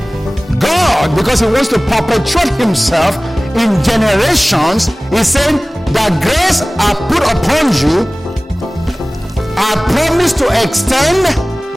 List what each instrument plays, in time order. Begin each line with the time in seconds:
Already playing: clav G3 D4 F#4 A4 B4, tenor saxophone G4, tonewheel organ B4 F#5 A5 D6
0.01 clean electric guitar G3 D4 F#4 B4, closed hi-hat
0.13 fingered electric bass G1, clean electric guitar G3 D4 F#4 B4, clav B4, open hi-hat
0.26 clav G3 D4 F#4 A4 D5, muted clean electric guitar stroke, closed hi-hat
0.37 clav D5, muted fingered electric bass stroke, muted clean electric guitar stroke, kick, closed hi-hat
0.50 fingered electric bass G2, muted clean electric guitar stroke, kick, closed hi-hat
0.62 clav G3 D4 F#4 A4 D5 E5, clean electric guitar G3 D4 F#4 B4, closed hi-hat
0.75 fingered electric bass F#2, clean electric guitar G3 D4 F#4 B4, closed hi-hat
0.87 clav F#5, muted clean electric guitar stroke, kick, snare
1.00 fingered electric bass D2, clav G3 D4 F#4 A4 B4, muted clean electric guitar stroke, closed hi-hat
1.12 fingered electric bass C2, clav C3 C4 D4 E4 A4 A5, clean electric guitar G3 C4 E4 A4, tonewheel organ C4 G5 A5 E6, open hi-hat
1.25 fingered electric bass B1, muted clean electric guitar stroke, closed hi-hat
1.37 fingered electric bass C2, clean electric guitar G3 C4 E4 A4, tenor saxophone A4, kick, closed hi-hat
1.50 closed hi-hat
1.62 muted clean electric guitar stroke, closed hi-hat
1.75 fingered electric bass C2, clean electric guitar G3 C4 E4 A4, snare, closed hi-hat
1.87 fingered electric bass D2, clav C3 C4 D4 E4 A4, muted clean electric guitar stroke, kick, snare
2.00 clean electric guitar G3 C4 E4 A4, closed hi-hat
2.12 fingered electric bass C2, clean electric guitar G3 C4 E4 A4, tenor saxophone G4, open hi-hat
2.25 clav C3 C4 D4 E4 A4, muted clean electric guitar stroke, closed hi-hat
2.36 tenor saxophone G4, muted clean electric guitar stroke, muted fingered electric bass stroke, kick, closed hi-hat
2.50 fingered electric bass C3, muted clean electric guitar stroke, kick, closed hi-hat
2.61 clav C3 C4 D4 E4 A4, clean electric guitar G3 C4 E4 A4, closed hi-hat
2.65 tenor saxophone E4
2.75 fingered electric bass A2, clean electric guitar G3 C4 E4 A4, closed hi-hat
2.86 clean electric guitar G3 C4 E4 A4, tenor saxophone D4, kick, snare
2.99 fingered electric bass E2, clav C3 C4 D4 E4 A4, closed hi-hat
3.11 fingered electric bass A#1, muted clean electric guitar stroke, open hi-hat
3.15 tenor saxophone E4
3.24 fingered electric bass B1, clean electric guitar G3 C4 E4 A4, closed hi-hat
3.36 fingered electric bass C2, clav C3 C4 D4 E4 G#4, clean electric guitar G3 C4 E4 A4, tenor saxophone C4, kick, closed hi-hat
3.44 clav A4
3.50 closed hi-hat
3.62 closed hi-hat
3.74 fingered electric bass C2, clean electric guitar G3 C4 E4 A4, closed hi-hat
3.87 fingered electric bass D2, clav C3 C4 D4 E4 A4, kick, snare
4.00 clean electric guitar G3 C4 E4 A4, closed hi-hat
4.12 fingered electric bass C2, clean electric guitar G3 C4 E4 A4, closed hi-hat
4.25 clav C3 C4 D4 E4 A4, muted clean electric guitar stroke, closed hi-hat
4.36 muted fingered electric bass stroke, muted clean electric guitar stroke, kick, closed hi-hat
4.50 fingered electric bass C3, muted clean electric guitar stroke, closed hi-hat
4.62 clean electric guitar G3 C4 E4 A4, clav E4 G4, closed hi-hat
4.75 fingered electric bass E2, clean electric guitar G3 C4 E4 A4, closed hi-hat
4.87 clav F#4 A4, muted clean electric guitar stroke, kick, snare
5.00 fingered electric bass C2, clean electric guitar G3 C4 E4 A4, closed hi-hat
5.11 fingered electric bass F1, clav F3 C4 E4 G4 A4, clean electric guitar A3 C4 E4 A4, tonewheel organ E5 A5, open hi-hat
5.25 fingered electric bass E1, muted clean electric guitar stroke, closed hi-hat
5.36 fingered electric bass F1, clean electric guitar A3 C4 E4 A4, tenor saxophone F4, kick, closed hi-hat
5.50 closed hi-hat
5.62 tenor saxophone E4, muted clean electric guitar stroke, closed hi-hat
5.75 fingered electric bass F1, clean electric guitar A3 C4 E4 A4, closed hi-hat
5.86 fingered electric bass G1, clav F3 C4 E4 G4 A4, muted clean electric guitar stroke, kick, snare
6.00 clean electric guitar A3 C4 E4 A4, closed hi-hat
6.12 fingered electric bass F1, clean electric guitar A3 C4 E4 A4, open hi-hat
6.24 clav F3 C4 E4 G4 A4, muted clean electric guitar stroke, closed hi-hat
6.36 tenor saxophone E4, muted fingered electric bass stroke, muted clean electric guitar stroke, kick, closed hi-hat
6.50 fingered electric bass F2, muted clean electric guitar stroke, kick, closed hi-hat
6.61 clav F3 C4 E4 G4 A4, clean electric guitar A3 C4 E4 A4, closed hi-hat
6.75 fingered electric bass E2, clean electric guitar A3 C4 E4 A4, tenor saxophone G4, closed hi-hat
6.87 muted clean electric guitar stroke, kick, snare
6.99 fingered electric bass C2, clav F3 C4 E4 G4 A4, clean electric guitar A3 C4 E4 A4, closed hi-hat
7.11 fingered electric bass D#1, clean electric guitar A3 C4 E4 A4, tenor saxophone A4, open hi-hat
7.25 fingered electric bass E1, muted clean electric guitar stroke, closed hi-hat
7.36 fingered electric bass F1, clav F3 C4 E4 G4 B4, clean electric guitar A3 C4 E4 A4, kick, closed hi-hat
7.49 closed hi-hat
7.61 muted clean electric guitar stroke, closed hi-hat
7.75 fingered electric bass F1, clean electric guitar A3 C4 E4 A4, closed hi-hat
7.87 fingered electric bass G1, clav F3 C4 E4 G4 A4, muted clean electric guitar stroke, kick, snare
8.00 clean electric guitar A3 C4 E4 A4, closed hi-hat
8.12 fingered electric bass F1, clean electric guitar A3 C4 E4 A4, open hi-hat
8.25 clav F3 C4 E4 G4 A4, muted clean electric guitar stroke, closed hi-hat
8.36 muted fingered electric bass stroke, muted clean electric guitar stroke, kick, closed hi-hat
8.50 fingered electric bass F2, muted clean electric guitar stroke, kick, closed hi-hat
8.61 clav F3 C4 E4 G4 A4 D5, clean electric guitar A3 C4 E4 A4, closed hi-hat
8.75 fingered electric bass E2, clean electric guitar A3 C4 E4 A4, closed hi-hat
8.87 clav E5, muted clean electric guitar stroke, kick, snare
8.99 fingered electric bass C2, clav F3 C4 E4 G4 A4, muted clean electric guitar stroke, closed hi-hat
9.12 fingered electric bass G1, clav F5, open hi-hat
9.25 fingered electric bass G#1, muted clean electric guitar stroke, closed hi-hat
9.36 fingered electric bass A1, clean electric guitar G3 C4 E4 A4, clav A3 E4 G4 B4 C5, tenor saxophone A4, tonewheel organ G5 A5, kick, closed hi-hat
9.50 closed hi-hat
9.62 closed hi-hat
9.75 fingered electric bass A1, clean electric guitar G3 C4 E4 A4, closed hi-hat
9.87 fingered electric bass B1, clav A3 E4 G4 B4 C5, muted clean electric guitar stroke, kick, snare
10.00 clean electric guitar G3 C4 E4 A4, closed hi-hat
10.12 fingered electric bass A1, clean electric guitar G3 C4 E4 A4, tenor saxophone G4, open hi-hat
10.24 clav A3 E4 G4 B4 C5, muted clean electric guitar stroke, closed hi-hat
10.36 tenor saxophone G4, muted fingered electric bass stroke, muted clean electric guitar stroke, kick, closed hi-hat
10.50 fingered electric bass A2, muted clean electric guitar stroke, kick, closed hi-hat
10.62 clean electric guitar G3 C4 E4 A4, clav A3 E4 G4 B4 C5, tenor saxophone E4, closed hi-hat
10.74 fingered electric bass G2, clean electric guitar G3 C4 E4 A4, closed hi-hat
10.87 tenor saxophone E4, muted clean electric guitar stroke, kick, snare
10.99 fingered electric bass D2, clean electric guitar G3 C4 E4 A4, clav A3 E4 G4 B4 C5, closed hi-hat
11.11 fingered electric bass G1, clean electric guitar G3 C4 E4 A4, tenor saxophone G4, open hi-hat
11.25 fingered electric bass G#1, muted clean electric guitar stroke, closed hi-hat
11.37 fingered electric bass A1, clean electric guitar G3 C4 E4 A4, clav A3 E4 G4 B4 C5, tenor saxophone G4, kick, closed hi-hat
11.50 closed hi-hat
11.62 closed hi-hat